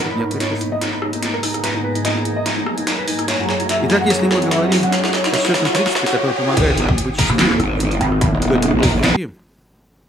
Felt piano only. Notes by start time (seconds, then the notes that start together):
0.10 D#4
0.20 A#4
0.31 D#4
0.40 C#5
0.51 D#4
0.61 D#4
0.72 D#5
0.81 D#4
0.92 D#4
1.13 D#4
1.22 D#4
1.34 A#4
1.43 D#4
1.54 D#4
1.63 B4
1.75 D#4
1.84 B4
1.95 D#4
2.05 D#5
2.16 D#4
2.25 D#4
2.36 D#5
2.46 D#4
2.57 D#4
2.78 D#4
2.87 D#4
2.98 B4
3.07 D#4
3.19 D#4
3.28 C#5
3.39 F#4
3.48 C#5
3.60 F#4
3.69 E5
3.80 F#4
3.90 F#4
4.01 F#5
4.10 C#5
4.21 F#4
4.31 C#5
4.42 F#4
4.51 E5
4.63 F#4
4.72 F#4
4.83 F#5
4.93 C#5
5.04 F#4
5.13 C#5
5.24 F#4
5.33 C#5
5.45 F#4
5.54 C#5
5.65 F#4
5.74 C#5
5.86 F#4
5.95 C#5
6.06 F#4
6.15 C#5
6.27 F#4
6.36 C#5
6.47 F#4